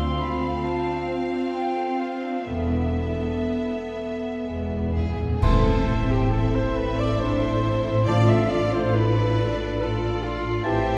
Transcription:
0.00 0.49 D2 medium
0.00 0.50 D2 medium
0.00 2.44 C4 medium
0.00 2.45 C4 medium
0.00 0.20 D4 medium
0.00 2.45 F4 medium
0.00 2.45 F5 medium
0.00 0.19 C6 medium
0.18 0.41 F4 medium
0.18 0.65 B5 medium
0.39 0.62 A4 soft
0.63 0.86 F4 medium
0.63 1.25 A5 medium
0.85 1.08 D4 medium
1.07 1.30 C4 soft
1.31 1.53 D4 medium
1.53 1.77 F4 soft
1.53 2.01 G5 medium
1.76 2.00 A4 soft
1.99 2.23 F4 soft
1.99 2.49 F5 medium
2.23 2.48 D4 soft
2.47 3.32 E1 medium
2.47 3.94 E2 medium
2.47 3.32 E2 medium
2.47 2.71 A3 medium
2.47 5.09 B3 soft
2.47 5.23 B3 medium
2.47 4.43 A4 medium
2.47 4.47 E5 medium
2.47 5.23 E5 medium
2.70 2.97 B3 soft
2.97 3.23 E4 soft
3.20 3.47 A4 soft
3.45 3.72 E4 soft
3.71 3.97 B3 soft
3.95 4.21 A3 soft
4.20 4.46 B3 soft
4.44 5.28 E1 medium
4.44 5.28 E2 medium
4.44 4.54 E2 soft
4.44 4.68 G#3 soft
4.44 5.09 G#4 soft
4.55 4.63 E2 soft
4.64 4.70 E2 soft
4.68 4.79 E2 soft
4.68 4.95 B3 soft
4.81 4.88 E2 soft
4.89 4.95 E2 soft
4.93 5.04 E2 medium
4.93 5.19 E4 soft
4.93 5.17 G#4 medium
4.93 5.44 G#4 medium
4.93 5.44 G#5 medium
5.05 5.13 E2 medium
5.14 5.21 E2 medium
5.18 5.28 E2 medium
5.18 5.42 G#4 medium
5.29 5.37 E2 medium
5.39 6.73 A2 medium
5.39 10.61 A2 medium
5.39 5.77 E3 medium
5.39 8.03 C4 medium
5.39 7.17 C4 medium
5.39 8.02 E4 medium
5.39 6.09 A4 medium
5.39 6.13 A4 medium
5.39 6.29 C5 medium
5.39 6.12 A5 medium
5.39 5.77 C6 medium
5.39 concert bass drum medium
5.39 crash medium
5.44 10.61 A1 medium
5.44 6.30 E5 medium
6.09 6.33 G4 medium
6.09 6.33 G5 medium
6.30 6.54 A4 medium
6.30 6.56 A4 medium
6.30 8.07 A4 medium
6.30 8.04 E5 medium
6.30 6.56 A5 medium
6.55 6.76 C5 medium
6.55 6.77 C5 medium
6.55 6.78 C6 medium
6.75 7.01 B4 medium
6.75 6.99 B4 medium
6.75 7.01 B5 medium
6.97 7.20 D5 medium
6.97 7.21 D5 medium
6.97 7.22 D6 medium
7.17 7.64 D4 medium
7.17 8.05 C5 medium
7.17 8.08 C5 medium
7.17 8.06 C6 medium
7.64 8.07 E4 medium
8.05 9.35 A2 medium
8.05 8.40 F3 medium
8.05 10.60 D4 medium
8.05 10.65 F4 medium
8.05 8.95 F4 medium
8.05 10.61 A4 medium
8.05 8.28 D5 medium
8.05 8.30 D5 medium
8.05 8.93 F5 medium
8.05 8.41 A5 medium
8.05 8.30 D6 medium
8.28 8.51 E5 medium
8.28 8.50 E5 medium
8.28 8.52 E6 medium
8.50 8.72 D5 medium
8.50 8.75 D5 medium
8.50 8.74 D6 medium
8.72 8.95 C5 medium
8.72 8.94 C5 medium
8.72 8.96 C6 medium
8.93 9.39 E4 medium
8.93 9.80 B4 medium
8.93 9.82 B4 loud
8.93 9.79 D5 medium
8.93 9.83 B5 medium
9.37 9.81 D4 medium
9.80 10.65 F4 medium
9.80 10.24 A4 medium
9.80 10.23 A4 medium
9.80 10.63 D5 medium
9.80 10.25 A5 medium
10.23 10.68 F4 medium
10.23 10.65 F4 medium
10.23 10.64 F5 medium
10.64 10.97 A1 medium
10.64 10.97 A2 medium
10.64 10.96 E3 medium
10.64 10.97 C4 medium
10.64 10.97 E4 medium
10.64 10.97 G4 medium
10.64 10.97 G4 loud
10.64 10.97 C5 medium
10.64 10.97 E5 medium
10.64 10.97 G5 medium
10.64 10.95 A5 medium

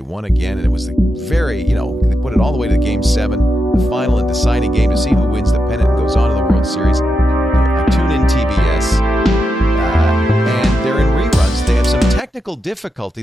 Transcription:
0.29 0.59 B1 loud
0.29 5.77 B3 medium
0.29 5.77 D4 medium
0.29 5.77 F#4 medium
0.29 8.53 D5 medium
0.64 0.94 B1 medium
0.98 1.13 B1 medium
0.98 snare loud
1.32 1.62 B1 medium
1.67 1.97 B1 medium
2.01 2.31 B1 loud
2.36 2.66 B1 loud
2.36 snare loud
2.70 3.00 B1 medium
3.05 3.35 B1 loud
3.39 3.69 B1 medium
3.74 3.89 B1 medium
3.74 snare loud
4.08 4.38 B1 medium
4.43 4.73 B1 medium
4.77 5.07 B1 loud
4.95 snare soft
5.12 5.42 B1 loud
5.12 snare loud
5.46 5.76 B1 medium
5.81 6.11 C2 loud
5.81 8.54 C4 medium
5.81 8.54 D#4 medium
5.81 11.29 G4 medium
6.15 6.45 C2 medium
6.50 6.65 C2 medium
6.50 snare loud
6.84 7.14 C2 medium
7.19 7.49 C2 medium
7.53 7.83 C2 loud
7.88 8.18 C2 loud
7.88 snare loud
8.22 8.52 C2 medium
8.57 8.87 A1 loud
8.57 11.30 A3 medium
8.57 11.30 E4 medium
8.57 11.30 C5 medium
8.91 9.21 A1 medium
9.26 9.41 A1 medium
9.26 snare loud
9.60 9.90 A1 medium
9.95 10.25 E2 medium
10.29 10.59 A2 loud
10.46 snare soft
10.64 10.79 A1 medium
10.64 snare loud
10.98 11.28 A1 medium
11.33 11.63 B1 loud
11.33 12.20 B3 medium
11.33 12.20 D4 medium
11.33 12.20 F#4 medium
11.33 12.20 D5 medium
11.33 kick loud
11.33 closed hi-hat medium
11.33 crash medium
11.67 11.97 B1 medium
11.67 closed hi-hat medium
11.84 closed hi-hat medium
12.02 12.17 B1 loud
12.02 snare loud
12.02 closed hi-hat loud

